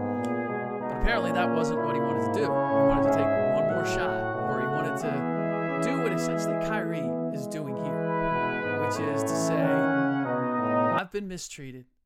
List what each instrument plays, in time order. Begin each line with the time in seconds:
Already playing: bass trombone G#2, trombone B3, flugelhorn G#4
0.17 bass trombone A#2
0.49 bass trombone B2, trombone G#3
0.80 bass trombone B2, flugelhorn D#4
1.13 bass trombone A#2, trombone A#3, flugelhorn C#4
1.76 bass trombone A#2, flugelhorn E4
2.08 bass trombone G#2
2.39 bass trombone C#3, trombone C#4, flugelhorn E4, trumpet C#5
2.71 bass trombone A2
3.03 bass trombone G#2, flugelhorn G#4, trumpet E5
3.36 bass trombone B2, trombone G#3
3.68 bass trombone A2, trombone F#3, flugelhorn F#4, trumpet F#5
4.01 bass trombone A2
4.34 bass trombone B2, trombone A3, flugelhorn F#4, trumpet F#5
4.68 bass trombone C#3
5.01 bass trombone E3, trombone B3, flugelhorn G#4, trumpet E5
5.35 trombone G#3
5.68 trombone C#4
6.01 trombone B3
6.34 trombone G#3
6.67 trombone A3
7.01 trombone B3
7.32 trombone G#3
7.66 bass trombone E3, trombone G#3, flugelhorn E4, trumpet B4
8.31 bass trombone B2, trombone G#3
8.63 bass trombone G#2, flugelhorn B3
8.95 bass trombone A2, flugelhorn A3, trombone C#4, trumpet C#5
9.29 bass trombone E3
9.60 bass trombone D#3, flugelhorn C#4, trumpet F#5
9.93 bass trombone C#3
10.25 bass trombone B2, trombone B3, flugelhorn D#4, trumpet D#5
10.58 bass trombone A2
10.90 bass trombone E3, trombone F#3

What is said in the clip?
But apparently that wasn't what he wanted to do. He wanted to take one more shot, or he wanted to do what essentially Kyrie is doing here, which is to say, I've been mistreated.